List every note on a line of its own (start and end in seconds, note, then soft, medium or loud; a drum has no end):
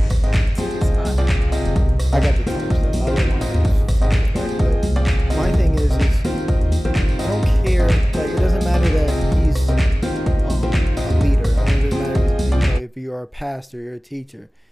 0.00 0.42 G#1 medium
0.00 1.20 C4 medium
0.10 kick medium
0.10 cross-stick medium
0.10 open hi-hat medium
0.10 tambourine medium
0.15 1.76 G#4 medium
0.24 0.36 G#2 medium
0.24 0.36 C4 medium
0.24 0.36 G4 medium
0.24 0.36 G#4 medium
0.24 0.36 D#5 medium
0.24 closed hi-hat soft
0.24 tambourine soft
0.33 kick loud
0.33 clap loud
0.33 closed hi-hat medium
0.33 tambourine medium
0.47 closed hi-hat soft
0.58 0.78 F3 medium
0.58 0.78 C4 medium
0.58 0.78 G4 medium
0.58 0.78 G#4 medium
0.58 0.78 C5 loud
0.58 open hi-hat medium
0.58 tambourine medium
0.58 high conga medium
0.71 closed hi-hat soft
0.71 tambourine soft
0.81 0.91 F1 medium
0.81 1.04 F3 loud
0.81 1.03 C4 medium
0.81 2.05 D#4 medium
0.81 1.04 F4 medium
0.81 1.04 G#4 medium
0.81 1.04 D#5 loud
0.81 kick loud
0.81 closed hi-hat medium
0.81 tambourine medium
0.94 closed hi-hat soft
1.05 1.60 C2 loud
1.05 open hi-hat loud
1.05 tambourine loud
1.05 high conga medium
1.17 1.50 F3 medium
1.17 1.50 C4 medium
1.17 1.50 F4 medium
1.17 1.50 G#4 medium
1.17 1.50 D5 loud
1.17 closed hi-hat soft
1.17 tambourine soft
1.29 kick loud
1.29 clap loud
1.29 closed hi-hat medium
1.29 tambourine medium
1.42 closed hi-hat soft
1.52 1.73 C3 medium
1.52 1.73 C4 medium
1.52 1.73 F4 medium
1.52 1.73 G#4 medium
1.52 1.73 D#5 loud
1.52 open hi-hat medium
1.52 tambourine medium
1.65 1.73 F1 loud
1.65 closed hi-hat soft
1.65 tambourine soft
1.76 2.30 C2 medium
1.76 1.91 C3 medium
1.76 1.91 C4 medium
1.76 4.98 C4 medium
1.76 1.91 G4 medium
1.76 1.91 A#4 medium
1.76 1.91 D#5 medium
1.76 kick loud
1.76 closed hi-hat medium
1.76 tambourine medium
1.89 closed hi-hat soft
1.99 cross-stick medium
1.99 open hi-hat loud
1.99 tambourine medium
2.13 2.25 C3 medium
2.13 2.25 C4 medium
2.13 2.25 G4 medium
2.13 2.25 A#4 medium
2.13 2.25 D#5 medium
2.13 closed hi-hat soft
2.13 tambourine soft
2.23 kick loud
2.23 clap loud
2.23 closed hi-hat medium
2.23 tambourine medium
2.36 closed hi-hat soft
2.47 2.67 D#3 medium
2.47 2.67 C4 medium
2.47 2.67 F4 medium
2.47 2.67 G4 medium
2.47 2.67 C5 medium
2.47 open hi-hat medium
2.47 tambourine medium
2.47 high conga medium
2.59 closed hi-hat soft
2.59 tambourine soft
2.70 2.80 D#2 medium
2.70 2.92 D#3 medium
2.70 2.92 C4 medium
2.70 2.92 F4 medium
2.70 2.92 G4 medium
2.70 2.92 D#5 loud
2.70 kick loud
2.70 closed hi-hat medium
2.70 tambourine soft
2.83 closed hi-hat soft
2.93 3.49 A#1 loud
2.93 open hi-hat loud
2.93 tambourine loud
2.93 high conga medium
3.07 3.39 D#3 medium
3.07 3.39 C4 medium
3.07 3.39 F4 medium
3.07 3.39 G4 medium
3.07 3.39 C5 loud
3.07 closed hi-hat soft
3.07 tambourine soft
3.17 kick loud
3.17 clap loud
3.17 closed hi-hat medium
3.17 tambourine soft
3.31 closed hi-hat soft
3.41 3.62 G#2 medium
3.41 3.62 C4 medium
3.41 3.62 F4 medium
3.41 3.62 G4 medium
3.41 3.62 D#5 loud
3.41 open hi-hat medium
3.41 tambourine medium
3.54 3.62 D#2 loud
3.54 closed hi-hat soft
3.54 tambourine soft
3.65 4.19 G#1 loud
3.65 3.80 G#2 medium
3.65 3.80 C4 medium
3.65 3.80 G4 medium
3.65 3.80 G#4 medium
3.65 3.80 D#5 medium
3.65 kick loud
3.65 closed hi-hat medium
3.65 tambourine medium
3.78 closed hi-hat soft
3.88 kick medium
3.88 cross-stick medium
3.88 open hi-hat loud
3.88 tambourine loud
4.01 4.14 G#2 medium
4.01 4.14 C4 medium
4.01 4.14 G4 medium
4.01 4.14 G#4 medium
4.01 4.14 D#5 medium
4.01 closed hi-hat soft
4.01 tambourine soft
4.08 5.54 G#4 medium
4.12 kick loud
4.12 clap loud
4.12 closed hi-hat medium
4.12 tambourine medium
4.25 closed hi-hat soft
4.35 4.56 F3 medium
4.35 4.56 C4 medium
4.35 4.56 G4 medium
4.35 4.56 G#4 medium
4.35 4.56 C5 loud
4.35 open hi-hat medium
4.35 tambourine medium
4.35 high conga medium
4.49 closed hi-hat soft
4.49 tambourine soft
4.59 4.69 F1 medium
4.59 4.81 F3 medium
4.59 4.81 C4 medium
4.59 5.83 D#4 medium
4.59 4.81 F4 medium
4.59 4.81 G#4 medium
4.59 4.81 D#5 loud
4.59 kick loud
4.59 closed hi-hat medium
4.59 tambourine medium
4.72 closed hi-hat soft
4.83 5.38 C2 loud
4.83 open hi-hat loud
4.83 tambourine medium
4.83 high conga medium
4.96 5.28 F3 loud
4.96 5.28 C4 medium
4.96 5.28 F4 medium
4.96 5.28 G#4 medium
4.96 5.28 D5 loud
4.96 closed hi-hat soft
4.96 tambourine soft
5.07 kick loud
5.07 clap loud
5.07 closed hi-hat medium
5.07 tambourine medium
5.20 closed hi-hat soft
5.30 5.51 C3 medium
5.30 5.51 C4 medium
5.30 5.51 F4 medium
5.30 5.51 G#4 medium
5.30 5.51 D#5 loud
5.30 open hi-hat medium
5.30 tambourine loud
5.43 5.51 F1 loud
5.43 closed hi-hat soft
5.43 tambourine soft
5.54 6.08 C2 medium
5.54 5.69 C3 medium
5.54 5.69 C4 medium
5.54 8.76 C4 medium
5.54 5.69 G4 medium
5.54 5.69 A#4 medium
5.54 5.69 D#5 medium
5.54 kick loud
5.54 closed hi-hat medium
5.54 tambourine medium
5.67 closed hi-hat soft
5.77 kick medium
5.77 cross-stick medium
5.77 open hi-hat loud
5.77 tambourine medium
5.90 6.03 C3 medium
5.90 6.03 C4 medium
5.90 6.03 G4 medium
5.90 6.03 A#4 medium
5.90 6.03 D#5 medium
5.90 closed hi-hat soft
5.90 tambourine soft
6.01 kick loud
6.01 clap loud
6.01 closed hi-hat medium
6.01 tambourine medium
6.14 closed hi-hat soft
6.24 6.45 D#3 medium
6.24 6.45 C4 medium
6.24 6.45 F4 medium
6.24 6.45 G4 medium
6.24 6.45 C5 medium
6.24 open hi-hat medium
6.24 tambourine loud
6.24 high conga medium
6.38 closed hi-hat soft
6.38 tambourine soft
6.48 6.70 D#3 medium
6.48 6.70 C4 medium
6.48 6.70 F4 medium
6.48 6.70 G4 medium
6.48 6.70 D#5 loud
6.48 kick loud
6.48 closed hi-hat medium
6.48 tambourine medium
6.61 6.78 D#2 medium
6.61 closed hi-hat soft
6.72 open hi-hat loud
6.72 tambourine medium
6.72 high conga medium
6.84 6.93 A#1 medium
6.84 7.17 D#3 medium
6.84 7.17 C4 medium
6.84 7.17 F4 medium
6.84 7.17 G4 medium
6.84 7.17 C5 loud
6.84 closed hi-hat soft
6.84 tambourine soft
6.96 7.05 D#1 loud
6.96 kick loud
6.96 clap loud
6.96 closed hi-hat medium
6.96 tambourine soft
7.09 closed hi-hat soft
7.09 tambourine soft
7.19 7.40 G#2 medium
7.19 7.40 C4 medium
7.19 7.40 F4 medium
7.19 7.40 G4 medium
7.19 7.40 D#5 medium
7.19 open hi-hat medium
7.19 tambourine loud
7.32 closed hi-hat soft
7.32 tambourine soft
7.43 7.97 G#1 medium
7.43 7.58 G#2 medium
7.43 7.58 C4 medium
7.43 7.58 G4 medium
7.43 7.58 G#4 medium
7.43 7.58 D#5 medium
7.43 kick loud
7.43 closed hi-hat medium
7.43 tambourine medium
7.51 9.32 G#4 medium
7.56 closed hi-hat soft
7.66 kick medium
7.66 cross-stick medium
7.66 open hi-hat loud
7.66 tambourine medium
7.79 7.92 G#2 medium
7.79 7.92 C4 medium
7.79 7.92 G4 medium
7.79 7.92 G#4 medium
7.79 7.92 D#5 medium
7.79 closed hi-hat soft
7.79 tambourine soft
7.90 kick loud
7.90 clap loud
7.90 closed hi-hat medium
7.90 tambourine soft
8.03 closed hi-hat soft
8.13 8.34 F3 medium
8.13 8.34 C4 medium
8.13 8.34 G4 medium
8.13 8.34 G#4 medium
8.13 8.34 C5 medium
8.13 open hi-hat medium
8.13 tambourine medium
8.13 high conga medium
8.27 closed hi-hat soft
8.27 tambourine soft
8.37 8.47 F1 medium
8.37 8.59 F3 loud
8.37 8.59 C4 medium
8.37 9.61 D#4 medium
8.37 8.59 F4 medium
8.37 8.59 G#4 medium
8.37 8.59 D#5 loud
8.37 kick loud
8.37 closed hi-hat medium
8.37 tambourine soft
8.50 closed hi-hat soft
8.61 9.16 C2 loud
8.61 open hi-hat loud
8.61 tambourine loud
8.61 high conga medium
8.74 9.06 F3 loud
8.74 9.06 C4 medium
8.74 9.06 F4 medium
8.74 9.06 G#4 medium
8.74 9.06 D5 loud
8.74 closed hi-hat soft
8.74 tambourine soft
8.84 kick loud
8.84 clap loud
8.84 closed hi-hat medium
8.84 tambourine soft
8.98 closed hi-hat soft
9.08 9.29 C3 medium
9.08 9.29 C4 medium
9.08 9.29 F4 medium
9.08 9.29 G#4 medium
9.08 9.29 D#5 loud
9.08 open hi-hat medium
9.08 tambourine medium
9.21 9.29 F1 loud
9.21 closed hi-hat soft
9.21 tambourine soft
9.32 9.86 C2 medium
9.32 9.47 C3 medium
9.32 9.47 C4 medium
9.32 12.54 C4 medium
9.32 9.47 G4 medium
9.32 9.47 A#4 medium
9.32 9.47 D#5 medium
9.32 kick loud
9.32 closed hi-hat medium
9.32 tambourine soft
9.45 closed hi-hat soft
9.55 cross-stick medium
9.55 open hi-hat loud
9.55 tambourine medium
9.68 9.81 C3 medium
9.68 9.81 C4 medium
9.68 9.81 G4 medium
9.68 9.81 A#4 medium
9.68 9.81 D#5 medium
9.68 closed hi-hat soft
9.68 tambourine soft
9.79 kick loud
9.79 clap loud
9.79 closed hi-hat medium
9.79 tambourine soft
9.92 closed hi-hat soft
10.02 10.23 D#3 medium
10.02 10.23 C4 medium
10.02 10.23 F4 medium
10.02 10.23 G4 medium
10.02 10.23 C5 loud
10.02 open hi-hat medium
10.02 tambourine medium
10.02 high conga medium
10.16 closed hi-hat soft
10.16 tambourine soft
10.26 10.36 D#2 medium
10.26 10.48 D#3 medium
10.26 10.48 C4 medium
10.26 10.48 F4 medium
10.26 10.48 G4 medium
10.26 10.48 D#5 loud
10.26 kick loud
10.26 closed hi-hat medium
10.26 tambourine soft
10.39 closed hi-hat soft
10.50 11.05 A#1 loud
10.50 open hi-hat loud
10.50 tambourine medium
10.50 high conga medium
10.63 10.95 D#3 medium
10.63 10.95 C4 medium
10.63 10.95 F4 medium
10.63 10.95 G4 medium
10.63 10.95 C5 loud
10.63 closed hi-hat soft
10.63 tambourine soft
10.73 kick loud
10.73 clap loud
10.73 closed hi-hat medium
10.73 tambourine soft
10.87 closed hi-hat soft
10.97 11.18 G#2 medium
10.97 11.18 C4 medium
10.97 11.18 F4 medium
10.97 11.18 G4 medium
10.97 11.18 D#5 loud
10.97 open hi-hat medium
10.97 tambourine medium
11.10 11.18 D#2 loud
11.10 closed hi-hat soft
11.10 tambourine soft
11.21 11.75 G#1 medium
11.21 11.36 G#2 medium
11.21 11.36 C4 medium
11.21 11.36 G4 medium
11.21 11.36 G#4 medium
11.21 11.36 D#5 medium
11.21 kick loud
11.21 closed hi-hat medium
11.21 tambourine soft
11.34 closed hi-hat soft
11.44 kick medium
11.44 cross-stick medium
11.44 open hi-hat medium
11.44 tambourine medium
11.57 11.70 G#2 medium
11.57 11.70 C4 medium
11.57 11.70 G4 medium
11.57 11.70 G#4 medium
11.57 11.70 D#5 medium
11.57 closed hi-hat soft
11.57 tambourine soft
11.64 12.82 G#4 medium
11.68 kick loud
11.68 clap loud
11.68 closed hi-hat medium
11.68 tambourine soft
11.81 closed hi-hat soft
11.91 12.12 F3 medium
11.91 12.12 C4 medium
11.91 12.12 G4 medium
11.91 12.12 G#4 medium
11.91 12.12 C5 loud
11.91 open hi-hat medium
11.91 tambourine medium
11.91 high conga medium
12.05 closed hi-hat soft
12.05 tambourine soft
12.15 12.25 F1 medium
12.15 12.37 F3 loud
12.15 12.37 C4 medium
12.15 12.82 D#4 medium
12.15 12.37 F4 medium
12.15 12.37 G#4 medium
12.15 12.37 D#5 loud
12.15 kick loud
12.15 closed hi-hat medium
12.15 tambourine soft
12.28 closed hi-hat soft
12.39 12.82 C2 loud
12.39 open hi-hat loud
12.39 tambourine medium
12.39 high conga medium
12.52 12.82 F3 medium
12.52 12.82 C4 medium
12.52 12.82 F4 medium
12.52 12.82 G#4 medium
12.52 12.82 D5 loud
12.52 closed hi-hat soft
12.52 tambourine soft
12.62 kick loud
12.62 clap loud
12.62 closed hi-hat medium
12.62 tambourine soft
12.76 closed hi-hat soft